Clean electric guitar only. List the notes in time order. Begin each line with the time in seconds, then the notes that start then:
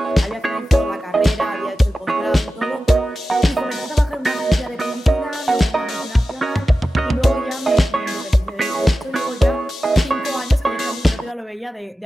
0.05 B3 E4 G#4 C#5
0.31 muted clean electric guitar stroke
0.44 B3 E4 G#4 C#5
0.59 muted clean electric guitar stroke
0.72 B3 E4 G#4 C#5
0.99 muted clean electric guitar stroke
1.14 B3 E4 G#4 D#5
1.40 B3 E4 G#4 C#5
1.53 B3 E4 G#4 C#5
1.68 muted clean electric guitar stroke
1.80 muted clean electric guitar stroke
1.95 muted clean electric guitar stroke
2.07 B3 E4 G#4 C#5
2.21 B3 E4 G#4 C#5
2.35 muted clean electric guitar stroke
2.48 muted clean electric guitar stroke
2.61 B3 F#4 A#4 D#5
2.76 muted clean electric guitar stroke
2.88 B3 F#4 A#4 D#5
3.15 muted clean electric guitar stroke
3.30 B3 F#4 A#4 F#5
3.42 muted clean electric guitar stroke
3.57 B3 F#4 A#4 D#5
3.70 B3 F#4 A#4 D#5
3.85 muted clean electric guitar stroke
3.97 muted clean electric guitar stroke
4.13 muted clean electric guitar stroke
4.25 B3 F#4 A#4 D#5
4.39 B3 F#4 A#4 D#5
4.52 muted clean electric guitar stroke
4.66 muted clean electric guitar stroke
4.79 B3 F#4 A#4 D#5
4.94 muted clean electric guitar stroke
5.06 C#4 F#4 A#4 D#5
5.35 muted clean electric guitar stroke
5.48 C#4 F#4 A#4 F#5
5.61 muted clean electric guitar stroke
5.74 C#4 F#4 A#4 D#5
5.88 C#4 F#4 A#4 D#5
6.03 muted clean electric guitar stroke
6.29 muted clean electric guitar stroke
6.41 C#4 F#4 A#4 D#5
6.56 muted clean electric guitar stroke
6.69 muted clean electric guitar stroke
6.83 muted clean electric guitar stroke
6.97 C#4 F#4 A#4 D#5
7.12 muted clean electric guitar stroke
7.24 B3 E4 G#4 C#5
7.51 muted clean electric guitar stroke
7.66 B3 E4 G#4 D#5
7.94 B3 E4 G#4 C#5
8.05 B3 E4 G#4 C#5
8.21 muted clean electric guitar stroke
8.33 muted clean electric guitar stroke
8.48 muted clean electric guitar stroke
8.59 B3 E4 G#4 C#5
8.74 B3 E4 G#4 C#5
9.01 muted clean electric guitar stroke
9.14 B3 E4 G#4 C#5
9.28 muted clean electric guitar stroke
9.41 B3 E4 G#4 C#5
9.69 muted clean electric guitar stroke
9.83 B3 E4 G#4 D#5
9.96 muted clean electric guitar stroke
10.11 B3 E4 G#4 C#5
10.24 B3 E4 G#4 C#5
10.39 muted clean electric guitar stroke
10.51 muted clean electric guitar stroke
10.65 B3 E4 G#4 C#5
10.78 B3 E4 G#4 C#5
10.92 muted clean electric guitar stroke
11.05 muted clean electric guitar stroke
11.19 muted clean electric guitar stroke